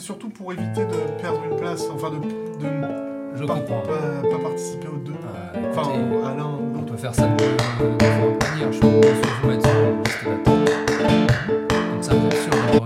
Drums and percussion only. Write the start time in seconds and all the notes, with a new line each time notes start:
7.18 cajon bass
7.38 cajon slap, clap
7.59 cajon slap, clap
7.79 cajon bass
8.00 cajon bass, cajon slap, clap
8.41 cajon bass, cajon slap, clap
8.82 cajon bass
9.03 cajon slap, clap
9.23 cajon slap, clap
9.43 cajon bass
9.64 cajon bass, clap
10.05 cajon slap, clap
10.47 cajon bass
10.67 cajon slap, clap
10.88 cajon slap, clap
11.08 cajon bass
11.29 cajon bass, clap
11.70 cajon bass, cajon slap, clap
11.91 cajon slap
12.11 cajon bass
12.31 clap
12.52 cajon slap, clap
12.73 cajon bass